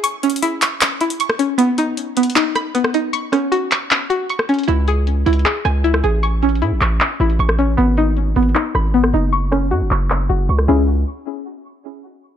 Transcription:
<<
  \new Staff \with { instrumentName = "Synth pluck" } { \time 4/4 \key cis \minor \tempo 4 = 155 cis'''8 cis'8 e'8 cis'''4 e'8 cis'''8 cis'8 | b8 dis'4 b8 dis'8 b''8 b8 dis'8 | cis'''8 cis'8 fis'8 cis'''4 fis'8 cis'''8 cis'8 | e'8 gis'4 e'8 gis'8 gis''8 e'8 gis'8 |
cis'''8 cis'8 e'8 cis'''4 e'8 cis'''8 cis'8 | b8 dis'4 b8 dis'8 b''8 b8 dis'8 | cis'''8 cis'8 fis'8 cis'''4 fis'8 cis'''8 <cis' e' gis'>8 | r1 | }
  \new Staff \with { instrumentName = "808-style bass" } { \clef bass \time 4/4 \key cis \minor r1 | r1 | r1 | cis,4. cis,8 r8 cis,4 a,,8~ |
a,,4 a,16 a,,16 a,,8 r8 a,,8 a,,4 | gis,,4. gis,,8 r8 gis,,4 fis,,8~ | fis,,4 fis,16 fis,,16 fis,,4 fis,,8 cis,8 cis,8~ | cis,8 r2. r8 | }
  \new DrumStaff \with { instrumentName = "Drums" } \drummode { \time 4/4 \tuplet 3/2 { hh16 r16 r16 hh16 hh16 hh16 } hh8 <hc hh>8 <hc hh>8 hh16 hh16 hh16 ss16 hh8 | hh8 hh8 \tuplet 3/2 { hh16 r16 r16 hh16 hh16 hh16 } <hc hh>8 <hh ss>8 hh16 ss16 hh8 | hh8 <hh ss>8 hh8 <hc hh>8 <hc hh>8 hh8 hh16 ss16 hh32 hh32 hh32 hh32 | hh8 hh8 \tuplet 3/2 { hh16 r16 r16 hh16 hh16 hh16 } <hc hh>8 <hh ss>8 hh16 ss16 hh8 |
\tuplet 3/2 { hh16 r16 r16 hh16 hh16 hh16 } hh8 <hc hh>8 <hc hh>8 hh16 hh16 hh16 ss16 hh8 | hh8 hh8 \tuplet 3/2 { hh16 r16 r16 hh16 hh16 hh16 } <hc hh>8 <hh ss>8 hh16 ss16 hh8 | hh8 <hh ss>8 hh8 <hc hh>8 <hc hh>8 hh8 hh16 ss16 cymc8 | r4 r4 r4 r4 | }
>>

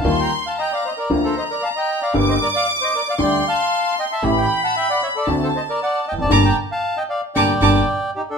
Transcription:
<<
  \new Staff \with { instrumentName = "Violin section" } { \time 4/4 \key g \minor \tempo 4 = 115 c'''4 bes''4 bes''2 | d'''2 c'''2 | b''2 a''2 | <a'' bes'' d'''>8 r4. <a'' bes'' d'''>8 <a'' bes'' d'''>8 r4 | }
  \new Staff \with { instrumentName = "Bandoneon" } { \time 4/4 \key g \minor <f'' a''>16 <g'' bes''>8 <f'' a''>16 <ees'' g''>16 <d'' f''>16 <c'' ees''>16 <bes' d''>8 <a' c''>16 <c'' ees''>16 <bes' d''>16 <f'' a''>16 <ees'' g''>8 <d'' f''>16~ | <d'' f''>16 <c'' ees''>16 <bes' d''>16 <d'' f''>8 <c'' ees''>16 <bes' d''>16 <d'' f''>16 <d'' g''>8 <f'' a''>4 <ees'' g''>16 <e'' a''>16~ | <e'' a''>16 <g'' b''>8 <fis'' a''>16 <e'' g''>16 <d'' fis''>16 <cis'' e''>16 <a' d''>8 <a' c''>16 <c'' ees''>16 <bes' d''>16 <d'' fis''>8 <ees'' g''>16 <d'' a''>16~ | <d'' a''>16 <g'' bes''>8 <f'' a''>8 <ees'' g''>16 <d'' f''>8 <d'' g''>4. <ees' g'>16 <d' a'>16 | }
  \new Staff \with { instrumentName = "Upright piano" } { \clef bass \time 4/4 \key g \minor <ees, ees g bes f'>8 r4. <d, d f bes f'>8 r4. | <g,, g, d g bes g'>8 r4. <d, d g a g'>8 r4. | <a,, a, e a cis' g'>8 r4. <d, d a c' fis'>8 r4 r32 e,32 f,32 fis,32 | <bes, d g>8 r4. <bes, d g>8 <bes, d g>8 r4 | }
  \new Staff \with { instrumentName = "Upright bass" } { \clef bass \time 4/4 \key g \minor ees,16. r4. r32 d,16. r4. r32 | g,,16. r4. r32 d,16. r4. r32 | a,,16. r4. r32 d,16. r4 r16 e,,32 f,,32 fis,,32 | g,,16. r4. r32 g,,16. r32 g,,16. r4 r32 | }
>>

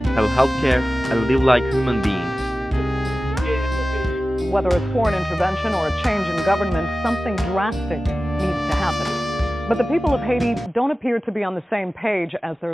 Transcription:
<<
  \new Staff \with { instrumentName = "Trumpet" } { \time 4/4 \key ees \major \tempo 4 = 90 c''4 bes'4 bes'8 g'4. | aes'4 c''4. r4 ees''8 | d''4 ees''4 ees''4. r8 | d''2.~ d''8 r8 | }
  \new Staff \with { instrumentName = "Steel-string acoustic guitar" } { \time 4/4 \key ees \major c8 bes8 ees'8 g'8 bes8 ees'8 bes8 ees'8 | c8 c'8 ees'8 g'8 c'8 ees'8 c'8 ees8 | ees8 bes4 g'8 bes4 bes8 d'8 | d8 bes8 ees'16 f'16 aes'8 bes8 f'8 bes8 f'8 | }
  \new Staff \with { instrumentName = "Upright bass" } { \clef bass \time 4/4 \key ees \major c,8. c,8. c,4. bes,,8 bes,,8 | c,8. c,16 c,4 c,4 aes,,8 ees,8~ | ees,8. ees,8. ees,4. ees,8 c,8 | d,8. d,16 d,4 d,4 d,8 bes,,8 | }
  \new DrumStaff \with { instrumentName = "Drums" } \drummode { \time 4/4 bd8 tamb8 <hc bd>8 <hc tamb>8 bd8 tamb8 <hc bd>8 tamb8 | bd8 tamb8 <hc bd>8 tamb8 bd8 tamb8 <hc bd>8 <bd tamb>8 | r8 tamb8 <hc bd>8 <hc tamb>8 bd8 tamb8 <hc bd>8 tamb8 | bd8 tamb8 <hc bd>8 <hc tamb>8 bd4 bd8 sn16 sn16 | }
>>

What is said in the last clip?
have health care, and live like human beings. Whether it's foreign intervention or a change in government, something drastic needs to happen. But the people of Haiti don't appear to be on the same page as their